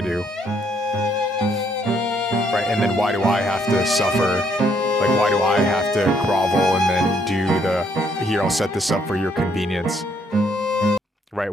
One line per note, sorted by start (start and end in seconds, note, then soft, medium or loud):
0.00 0.46 D#5 medium
0.45 0.54 G#2 medium
0.45 0.54 G#3 soft
0.45 1.83 C5 medium
0.45 1.40 G#5 medium
0.93 1.02 G#2 medium
0.93 1.01 G#3 soft
1.38 1.49 G#2 medium
1.38 1.48 G#3 soft
1.38 1.84 G5 medium
1.84 1.94 A#2 medium
1.84 1.94 G3 medium
1.84 2.35 A#4 medium
1.84 3.19 F5 loud
2.31 2.39 A#2 medium
2.31 2.40 G3 soft
2.31 2.77 G4 medium
2.77 2.87 A#2 medium
2.77 2.85 G3 medium
2.77 3.23 F4 medium
3.21 3.31 A#2 medium
3.21 3.30 G3 medium
3.21 4.59 G4 medium
3.21 4.60 D#5 loud
3.67 3.76 A#2 medium
3.67 3.75 G3 medium
4.13 4.21 A#2 medium
4.13 4.21 G3 medium
4.59 4.68 C3 medium
4.59 4.67 G#3 medium
4.59 6.04 G#4 medium
4.59 5.58 C5 loud
5.07 5.15 C3 medium
5.07 5.15 G#3 medium
5.56 5.65 C3 medium
5.56 5.65 G#3 medium
5.56 6.07 D#5 medium
6.06 6.14 C#3 medium
6.06 6.14 A#3 medium
6.06 6.55 F4 medium
6.06 7.49 G#5 loud
6.53 6.62 C#3 medium
6.53 6.64 A#3 medium
6.53 7.01 G4 medium
6.99 7.08 C#3 medium
6.99 7.46 F4 medium
7.03 7.11 A#3 medium
7.46 7.56 D#3 medium
7.46 7.57 A#3 medium
7.46 8.76 G4 medium
7.46 8.88 G5 medium
7.95 8.03 D#3 medium
7.95 8.04 A#3 soft
8.42 8.50 D#3 medium
8.42 8.51 A#3 soft
8.87 8.97 D#3 medium
8.87 8.97 A#3 soft
8.87 9.36 G4 medium
9.34 9.45 D#3 medium
9.34 9.45 A#3 medium
9.34 9.84 G#4 medium
9.83 9.92 D#3 medium
9.83 9.93 A#3 soft
9.83 10.32 A#4 medium
10.32 10.41 G#2 medium
10.32 10.40 G#3 medium
10.32 10.98 C5 medium
10.81 10.89 G#2 medium
10.81 10.90 G#3 medium